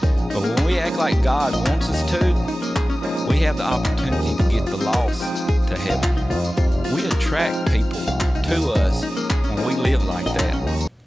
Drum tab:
HH |xxoxxxoxxxoxxxox|xxoxxxoxxxoxxxox|xxoxxxoxxxoxxxox|xxoxxxoxxxoxxxox|
TB |xx-xxx-xxx-xxx-x|xx-x-x-xxx-xxx-x|xx-xxx-xxx-xxx-x|xx-xxx-xxx-xxx-x|
CP |----x-------x---|----x-------x---|----x-------x---|----x-------x---|
BD |o---o---o---o---|o---o---o---o---|o---o---o---o---|o---o---o---o---|

HH |xxoxxxoxxxoxxxox|
TB |xx-xxx-xxx-xxx-x|
CP |----x-------x---|
BD |o---o---o---o---|